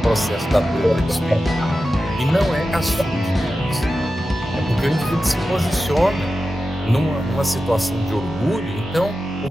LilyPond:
<<
  \new Staff \with { instrumentName = "Lead electric guitar" } { \time 4/4 \key fis \dorian \tempo 4 = 126 <e' cis''>8 <dis' b'>8 <dis' fis'>8 e'8 r4 b''16 fis''16 e''16 cis''16 | bis'16 b'16 a'16 fis'16 e'8 e'2 r8 | a''2 a''8 dis''16 cis''16 fis'4 | r1 |
r1 | }
  \new Staff \with { instrumentName = "Harmonium" } { \time 4/4 \key fis \dorian << { b'1~ | b'1~ | b'1 | <a e' fis' cis''>1~ |
<a e' fis' cis''>1 | } \\ { <dis' e'>1 | cis'2.~ cis'8 <dis' fis'>8~ | <dis' fis'>1 | r1 |
r1 | } >> }
  \new Staff \with { instrumentName = "Harmonium" } { \clef bass \time 4/4 \key fis \dorian gis1 | a1~ | a1 | r1 |
r1 | }
  \new Staff \with { instrumentName = "Distorted electric guitar" } { \clef bass \time 4/4 \key fis \dorian <e, b, e>8 <b, e>8 <e, b, e>4. <b, e>8 <e, b, e>8 <b, e>8 | <a, e a>8 <e a>8 <a, e a>4. <e a>8 <a, e a>8 <b, fis b>8 | <b, fis b>8 <fis b>8 <b, fis b>4. <fis b>8 <b, fis b>8 <fis b>8 | <fis, cis fis>8 <fis, cis fis>2.~ <fis, cis fis>8~ |
<fis, cis fis>1 | }
  \new Staff \with { instrumentName = "Picked electric bass" } { \clef bass \time 4/4 \key fis \dorian gis,8 r4 gis,16 e,8 r16 e8 r16 e,8 r16 | a,,8 r4 fis,,16 cis,8 r16 fis,8 r8 b,,16 r16 | dis,8 r4 dis,16 b,,8 r16 a,,8 gis,,8 fis,,8 | fis,,16 r16 fis,,2.~ fis,,8~ |
fis,,1 | }
  \new DrumStaff \with { instrumentName = "Drums" } \drummode { \time 4/4 <bd tomfh>8. tomfh16 <bd sn toml>16 tomfh8. bd16 tomfh8. <bd sn>16 tomfh16 toml16 toml16 | <bd tomfh>8. tomfh16 <bd sn toml>16 tomfh8. bd16 tomfh8. <bd sn>16 tomfh16 toml16 toml16 | <bd tomfh>8. tomfh16 bd16 tomfh16 toml8 bd16 sn16 toml16 toml16 <bd sn>16 sn16 tomfh16 tomfh16 | <bd sn>8 <cymc bd>8 r4 r4 r4 |
r4 r4 r4 r4 | }
>>